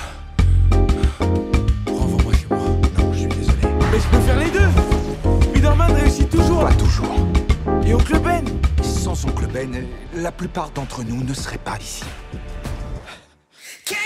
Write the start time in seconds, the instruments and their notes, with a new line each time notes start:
0.39 upright bass F1, kick, cross-stick, ride
0.71 reed electric piano G#3 C4 D#4 F4 G4, cross-stick, ride
0.89 upright bass D#2, kick, cross-stick, ride
1.03 kick, ride
1.20 upright bass F2, reed electric piano G#3 C4 D#4 F4 A#4, cross-stick
1.35 ride
1.54 upright bass G#1, kick, cross-stick, ride
1.68 kick, ride
1.86 reed electric piano G#3 C4 D#4 F4 G4, cross-stick
2.00 upright bass F2, ride
2.18 muted upright bass stroke, kick, cross-stick, ride
2.33 upright bass D#2, kick, cross-stick, ride
2.51 reed electric piano G#3 C4 D#4 F4 G4
2.66 upright bass F1, ride
2.83 kick, cross-stick, ride
2.98 upright bass F1, reed electric piano G#3 C4 D#4 F4 G4, kick, cross-stick, ride
3.30 cross-stick, ride
3.48 upright bass D#2, kick, cross-stick, ride
3.63 reed electric piano G#3 C4 D#4 F4 G#4, kick, ride
3.80 upright bass F2, cross-stick
3.96 ride
4.12 upright bass G#1, reed electric piano G#3 C4 D#4 F4 G4, kick, cross-stick, ride
4.27 kick, ride
4.45 cross-stick
4.59 upright bass F2, ride
4.76 reed electric piano G#3 C4 D#4 F4 G#4, muted upright bass stroke, kick, cross-stick, ride
4.91 upright bass D#2, kick, cross-stick, ride
5.24 upright bass F1, reed electric piano G#3 C4 D#4 F4 A#4, ride
5.41 kick, cross-stick, ride
5.55 upright bass F1, kick, cross-stick, ride
5.88 reed electric piano G#3 C4 D#4 F4 G#4, cross-stick, ride
6.06 upright bass D#2, kick, cross-stick, ride
6.20 kick, ride
6.38 upright bass F2, reed electric piano G#3 C4 D#4 F4 G#4, cross-stick
6.53 ride
6.70 upright bass G#1, kick, cross-stick, ride
6.85 kick, ride
7.02 reed electric piano G#3 C4 D#4 F4 G#4, cross-stick
7.17 upright bass F2, ride
7.35 muted upright bass stroke, kick, cross-stick, ride
7.49 upright bass D#2, kick, cross-stick, ride
7.66 reed electric piano G#3 C4 D#4 F4 G4
7.81 upright bass F1, ride
7.99 kick, cross-stick, ride
8.12 upright bass F1, reed electric piano G#3 C4 D#4 F4 G4, kick, cross-stick, ride
8.46 cross-stick, ride
8.63 upright bass D#2, kick, cross-stick, ride
8.78 reed electric piano G#3 C4 D#4 F4 G4, kick, ride
8.95 upright bass F2, cross-stick
9.10 ride
9.26 upright bass G#1, reed electric piano G#3 C4 D#4 F4 G4, kick, cross-stick, ride
9.42 kick, high tom
9.60 high tom
9.73 upright bass F2
9.91 reed electric piano G#3 C4 D#4 F4 G4, kick
10.06 upright bass A#1, reed electric piano G5, kick, mid tom
10.22 upright bass G#1, reed electric piano F5
10.36 upright bass G1, reed electric piano G#3 C4 D#4 F4 G4 D#5, snare
10.54 upright bass F1, snare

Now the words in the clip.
Renvoie-moi chez moi. Non, je suis désolé. Mais je peux faire les deux Spider-Man réussit toujours Pas toujours. Et Oncle Ben Sans Oncle Ben, la plupart d'entre nous ne seraient pas ici.